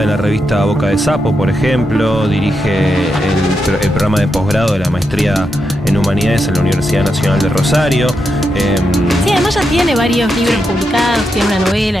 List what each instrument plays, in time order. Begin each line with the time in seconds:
Already playing: synth drone D3 A3 F4
0.08 synth arpeggio sound D3
0.25 synth arpeggio sound D3
0.42 synth arpeggio sound D3
0.59 synth arpeggio sound D3
0.76 synth arpeggio sound D3
0.93 synth drone C4, synth arpeggio sound D4, riser
1.10 synth arpeggio sound D3
1.27 synth arpeggio sound D3
1.44 synth arpeggio sound D3
1.61 synth arpeggio sound D3
1.78 synth arpeggio sound D3
1.95 synth arpeggio sound D4
2.12 synth arpeggio sound D3
2.29 synth arpeggio sound D3
2.46 synth arpeggio sound D3
2.63 synth arpeggio sound D3
2.80 synth arpeggio sound D3
2.97 synth arpeggio sound D4
3.14 synth arpeggio sound D3
3.31 synth arpeggio sound D3
3.48 synth arpeggio sound D3
3.65 synth drone D3 A3 F4, synth arpeggio sound D3, kick, closed hi-hat, riser
3.83 synth arpeggio sound D3, closed hi-hat
4.00 synth arpeggio sound D3, kick, closed hi-hat
4.17 synth arpeggio sound D3, closed hi-hat
4.34 synth arpeggio sound D4, kick, closed hi-hat
4.51 synth arpeggio sound D3, closed hi-hat
4.68 synth arpeggio sound D3, kick, closed hi-hat
4.85 synth arpeggio sound D3, closed hi-hat
5.02 synth arpeggio sound D3, kick, closed hi-hat
5.19 synth arpeggio sound D3, closed hi-hat
5.36 synth arpeggio sound D4, kick, closed hi-hat
5.53 synth arpeggio sound D3, closed hi-hat
5.70 synth arpeggio sound D3, kick, closed hi-hat
5.87 synth arpeggio sound D3, closed hi-hat
6.04 synth arpeggio sound D3, kick, closed hi-hat
6.21 synth arpeggio sound D3, closed hi-hat
6.38 synth arpeggio sound D4, kick, closed hi-hat
6.55 synth arpeggio sound D3, closed hi-hat
6.72 synth arpeggio sound D3, kick, closed hi-hat
6.89 synth arpeggio sound D3, closed hi-hat
7.06 synth arpeggio sound D3, kick, closed hi-hat
7.23 synth arpeggio sound D3, closed hi-hat
7.40 synth arpeggio sound D4, kick, closed hi-hat
7.57 synth arpeggio sound D3, closed hi-hat
7.75 synth arpeggio sound D3, kick, closed hi-hat
7.92 synth arpeggio sound D3, closed hi-hat
8.09 synth arpeggio sound D3, kick, closed hi-hat
8.26 synth arpeggio sound D3, closed hi-hat
8.43 synth arpeggio sound D4, kick, closed hi-hat
8.60 synth arpeggio sound A3, closed hi-hat
8.77 synth arpeggio sound D3, kick, closed hi-hat
8.94 synth arpeggio sound D4, closed hi-hat
9.11 synth arpeggio sound D3, synth drone C4, kick, snare, closed hi-hat
9.28 synth arpeggio sound D3, closed hi-hat
9.36 snare
9.45 synth arpeggio sound D3, kick, closed hi-hat
9.62 synth arpeggio sound D3, snare, closed hi-hat
9.79 synth arpeggio sound D4, kick, snare, closed hi-hat
9.96 synth arpeggio sound D3, closed hi-hat
10.13 synth arpeggio sound D3, kick, closed hi-hat
10.30 synth arpeggio sound D3, snare, closed hi-hat
10.47 synth arpeggio sound D3, kick, snare, closed hi-hat
10.64 synth arpeggio sound D3, closed hi-hat
10.81 synth arpeggio sound D4, kick, closed hi-hat
10.98 synth arpeggio sound D3, snare, closed hi-hat
11.15 synth arpeggio sound D3, kick, snare, closed hi-hat
11.32 synth arpeggio sound D3, closed hi-hat
11.41 snare
11.49 synth arpeggio sound D3, kick, closed hi-hat
11.66 synth arpeggio sound D3, snare, closed hi-hat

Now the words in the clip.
de la revista Boca de Sapo, por ejemplo, dirige el, pro- el programa de posgrado de la maestría en humanidades en la Universidad Nacional de Rosario. Em, Sí, además ya tiene varios libros Sí. publicados, tiene una novela,